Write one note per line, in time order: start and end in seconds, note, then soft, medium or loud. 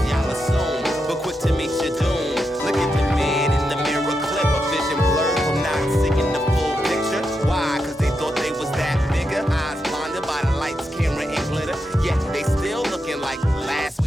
0.00 0.20 A2 medium
0.00 0.23 A2 medium
0.00 0.20 B3 soft
0.00 0.20 E4 soft
0.00 0.20 G4 soft
0.00 0.22 G4 medium
0.10 0.25 E5 medium
0.23 0.79 B2 soft
0.23 0.82 B2 medium
0.23 1.12 F#4 medium
0.23 0.41 D#5 medium
0.40 0.53 F#5 medium
0.53 0.82 E5 medium
0.83 1.17 D#3 medium
0.83 1.20 D#3 medium
0.83 1.37 B3 soft
0.83 1.37 F#4 soft
0.83 1.38 A4 soft
0.83 1.00 D#5 medium
0.99 1.14 C5 medium
1.12 1.43 B4 medium
1.41 1.96 E2 medium
1.41 1.96 B3 soft
1.41 1.97 G4 soft
1.41 2.02 A4 medium
1.41 1.71 C5 medium
1.71 1.79 B4 medium
2.00 2.58 B2 medium
2.00 2.56 B2 medium
2.00 3.18 G4 medium
2.00 2.18 D5 medium
2.17 2.30 C#5 medium
2.30 2.38 B4 medium
2.59 3.15 G2 medium
2.59 3.18 G2 medium
2.59 3.15 D4 medium
2.59 3.15 G4 medium
2.59 2.65 B5 medium
2.76 2.91 A5 medium
2.89 3.21 G5 medium
3.19 3.74 C#3 medium
3.19 3.80 C#3 medium
3.19 3.74 E4 soft
3.19 3.75 G4 soft
3.19 4.99 A4 loud
3.19 3.75 A4 soft
3.19 3.48 A5 medium
3.48 3.56 G5 medium
3.78 4.39 D3 medium
3.78 4.34 D3 medium
3.78 3.84 F#5 medium
3.94 4.00 E5 medium
4.08 4.16 D5 medium
4.37 4.97 F#3 medium
4.37 4.94 F#3 medium
4.37 4.94 D4 medium
4.37 4.94 F#4 medium
4.37 4.94 A4 medium
4.37 4.55 D6 loud
4.54 4.68 C#6 medium
4.67 4.96 B5 loud
4.97 5.59 F#2 medium
4.97 5.53 F#2 medium
4.97 5.53 D4 soft
4.97 5.53 F#4 medium
4.97 5.54 A4 soft
4.97 5.58 C#5 medium
4.97 5.28 A5 medium
5.26 5.56 F#5 loud
5.56 6.13 G2 medium
5.56 6.16 G2 medium
5.56 6.16 B4 medium
5.56 5.75 D5 medium
5.73 5.88 C#5 medium
5.87 6.18 B4 medium
6.16 6.76 B2 medium
6.16 6.74 B2 medium
6.16 6.74 D4 soft
6.16 6.74 E4 soft
6.16 7.40 G4 medium
6.16 6.74 G4 medium
6.16 6.35 B5 medium
6.34 6.49 A5 medium
6.48 6.78 G5 medium
6.77 7.38 A2 medium
6.77 7.35 A2 medium
6.77 7.35 C#4 soft
6.77 7.36 E4 soft
6.77 7.36 G4 soft
6.77 6.92 F#5 medium
6.92 7.23 E5 medium
7.25 7.39 C#5 medium
7.38 7.75 D3 medium
7.38 7.79 D3 medium
7.38 7.84 A4 medium
7.38 8.03 C#5 medium
8.01 8.59 B2 medium
8.01 8.59 A3 soft
8.01 8.59 F#4 medium
8.01 8.19 A4 medium
8.01 8.63 D5 medium
8.18 8.31 G4 medium
8.32 8.62 F#4 medium
8.63 9.24 C#3 medium
8.63 9.21 C#3 medium
8.63 9.21 A3 soft
8.63 9.21 F#4 soft
8.63 8.81 F#5 medium
8.80 8.94 E5 medium
8.94 9.25 D5 medium
9.22 9.82 G2 soft
9.22 11.02 B3 soft
9.22 11.02 D4 soft
9.22 9.44 E4 medium
9.22 10.49 E5 medium
9.43 9.56 D4 soft
9.56 9.88 C4 medium
9.85 10.43 F#2 soft
9.85 10.46 F#2 soft
9.85 10.04 B4 medium
10.03 10.18 A4 medium
10.17 10.32 G4 medium
10.33 10.46 A4 medium
10.47 11.03 E2 soft
10.47 11.09 E2 medium
10.47 10.54 B4 medium
10.47 11.09 D5 soft
10.62 10.75 A4 medium
10.93 10.99 G4 medium
11.02 12.21 A3 soft
11.02 12.21 C4 soft
11.02 12.22 D4 soft
11.06 11.63 D2 soft
11.06 11.67 D2 medium
11.06 11.21 F#4 medium
11.06 11.69 B4 medium
11.22 11.38 A4 medium
11.37 11.68 G4 medium
11.67 12.23 F#2 soft
11.67 12.28 F#2 soft
11.67 11.82 F#4 medium
11.67 12.27 A4 soft
11.83 11.97 E4 medium
11.97 12.12 D4 medium
12.14 12.27 F#4 medium
12.24 12.82 G2 soft
12.24 12.85 G2 medium
12.24 12.81 B3 soft
12.24 12.83 D4 soft
12.24 12.44 E4 medium
12.24 13.43 B4 soft
12.43 12.56 C4 medium
12.56 12.70 D4 medium
12.82 13.41 E2 soft
12.82 13.44 E2 soft
12.82 13.88 B3 soft
12.82 13.88 E4 soft
12.82 12.92 E4 medium
13.02 13.17 D4 medium
13.15 13.47 C4 medium
13.45 13.88 G2 soft
13.45 13.60 B4 medium
13.45 13.88 G5 medium
13.62 13.74 A4 medium
13.74 13.88 G4 medium